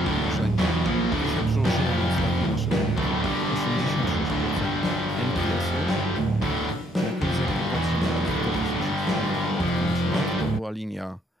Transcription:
<<
  \new Staff \with { instrumentName = "Distorted electric guitar" } { \clef bass \time 4/4 \key d \minor \tempo 4 = 113 <d, a, d>8 <d, a,>8 <e, b, e>8 <bes, f bes>8 <d, a, d>8 <d, a,>8 <f, c f>4~ | <f, c f>8 <d, a,>8 <d, a,>8 <d, a, d>8 <g, d g>4. <d, a, d>8 | \key d \dorian <d, a, d>8 <g, d g>4. <f, c f>4 <g, d g>8 <d, a,>8 | <d, a, d>8 r4 <f, c f>8 <g, d g>8 <e, b, e>4 <d, a, d>8 |
<d, a, d>8 <g, d g>4. <f, c f>4 <g, d g>8 <d, a,>8 | }
  \new Staff \with { instrumentName = "Overdriven electric guitar" } { \clef bass \time 4/4 \key d \minor <d, a, d>8 <d, a,>8 <e, b, e>8 <bes, f bes>8 <d, a, d>8 <d, a,>8 <f, c f>4~ | <f, c f>8 <d, a,>8 <d, a,>8 <d, a, d>8 <g, d g>4. <d, a, d>8 | \key d \dorian <d, a, d>8 <g, d g>4. <f, c f>4 <g, d g>8 <d, a,>8 | <d, a, d>8 r4 <f, c f>8 <g, d g>8 <e, b, e>4 <d, a, d>8 |
<d, a, d>8 <g, d g>4. <f, c f>4 <g, d g>8 <d, a,>8 | }
  \new Staff \with { instrumentName = "Picked electric bass" } { \clef bass \time 4/4 \key d \minor d,,8 d,,8 e,,8 bes,,8 d,,8 d,,8 f,,4~ | f,,8 d,,8 d,,8 d,,8 g,,4. d,,8 | \key d \dorian d,,8 g,,4. f,,4 g,,8 d,,8 | d,,8 r4 f,,8 g,,8 e,,4 d,,8 |
d,,8 g,,4. f,,4 g,,8 d,,8 | }
  \new DrumStaff \with { instrumentName = "Drums" } \drummode { \time 4/4 <hho bd>4 <hho sn>8 bd8 <hho bd>4 <hho sn>4 | <hho bd>4 <hho sn>8 bd8 <hho bd>4 sn16 tommh16 toml16 tomfh16 | <cymc bd>8 <hho bd>8 <hho sn>8 hho8 <hho bd>8 hho8 <hho sn>8 hho8 | <hho bd>8 hho8 <hho sn>8 <hho bd>8 <hho bd>8 hho8 <hho sn>8 <hho bd>8 |
<hho bd>8 hho8 <hho sn>8 hho8 <hho bd>8 hho8 <hho sn>8 hho8 | }
>>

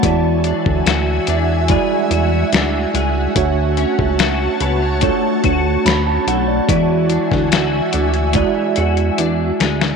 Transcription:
<<
  \new Staff \with { instrumentName = "Ambient pad" } { \time 4/4 \key e \mixolydian \tempo 4 = 72 << { <e'' gis''>1 | <cis'' a''>1 | <e'' gis''>1 | } \\ { fis'1~ | fis'1 | fis'1 | } >> }
  \new Staff \with { instrumentName = "Tine electric piano" } { \time 4/4 \key e \mixolydian << { fis''16 r2. r8. | r2. b''16 a''16 fis''16 d''16~ | d''16 r2. r8. | } \\ { <gis e' fis' d''>4. r8 <g gis e' fis' d''>4. r8 | <a d' fis' cis''>4. r8 <a d' f' fis' cis''>4. r8 | <gis e' fis' d''>4. r8 <gis e' fis' d''>4. r8 | } >> }
  \new Staff \with { instrumentName = "Clean electric guitar" } { \time 4/4 \key e \mixolydian e8 d'8 fis'8 d'8 gis8 fis'8 d'8 gis8 | r8 cis'8 fis'8 b16 cis'16 a8 fis'8 cis'8 a8 | e8 d'8 fis'8 d'8 gis8 fis'8 d'8 gis8 | }
  \new Staff \with { instrumentName = "Analog synth bass" } { \clef bass \time 4/4 \key e \mixolydian e,8. d,16 d,8 e,8. r16 e,8 d,8 cis,8 | d,8. cis,8. cis,8. r16 d,8 d,8 b,,8 | e,8. d,8. d,8. r16 e,8 e,8 d,8 | }
  \new DrumStaff \with { instrumentName = "Drums" } \drummode { \time 4/4 <hh bd>8 hh16 bd16 <hh sn>8 hh8 <hh bd>8 hh8 <hh sn>8 hh8 | <hh bd>8 hh16 bd16 <hh sn>8 hh8 <hh bd>8 <hh bd>8 <hh sn>8 hh8 | <hh bd>8 hh16 <bd sn>16 <hh sn>8 hh16 hh16 <hh bd>8 hh16 hh16 hh8 <hh sn>16 sn16 | }
>>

